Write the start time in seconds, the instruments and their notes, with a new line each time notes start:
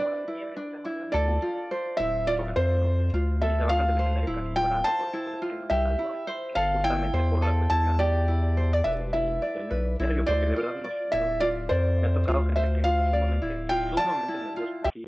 Already playing: ukulele E4 G4 B4
0.00 ukulele D4, felt piano D5
0.28 ukulele E4
0.56 ukulele D4
0.85 ukulele E4
1.12 analog synth bass D2, ukulele A4, felt piano D5
1.42 ukulele F4
1.71 ukulele C5
1.97 analog synth bass D1, ukulele E4, felt piano E5
2.27 ukulele F4, felt piano D5
2.56 analog synth bass F2, felt piano C5, ukulele C5
3.13 analog synth bass D2, ukulele F4
3.42 ukulele A4, felt piano E5
3.69 ukulele F4, felt piano F5
3.99 ukulele C5
4.27 analog synth bass D1, ukulele E4
4.56 ukulele F4, felt piano G5
4.84 ukulele C5, felt piano A5
5.13 ukulele E4
5.42 ukulele F4
5.70 analog synth bass C2, ukulele G4, felt piano E5
5.99 ukulele E4
6.27 ukulele C5
6.55 analog synth bass G1, ukulele A4, felt piano F5
6.84 ukulele E4, felt piano G5
7.13 analog synth bass E2, ukulele C5
7.42 ukulele A4
7.70 analog synth bass E2, ukulele E4, felt piano A5
7.99 ukulele G4, felt piano D5
8.28 ukulele E4
8.57 ukulele C5
8.73 ukulele D5
8.84 analog synth bass E1, ukulele B4, felt piano E5
9.13 ukulele E4, felt piano E5
9.42 ukulele D5
9.71 analog synth bass B1, ukulele B4
10.00 analog synth bass B1, ukulele E4
10.26 analog synth bass D2, ukulele C5, felt piano D5
10.56 ukulele F4
10.84 ukulele D5
11.12 analog synth bass D1, ukulele E4, felt piano E5
11.40 ukulele F4, felt piano D5
11.69 analog synth bass F2, felt piano C5, ukulele D5
12.28 analog synth bass D2, ukulele F4
12.56 ukulele C5, felt piano E5
12.84 ukulele F4, felt piano F5
13.13 ukulele D5
13.42 analog synth bass D1, ukulele E4
13.69 ukulele F4, felt piano G5
13.97 ukulele D5, felt piano A5
14.28 ukulele E4
14.56 ukulele F4
14.84 analog synth bass C2, ukulele G4, felt piano E5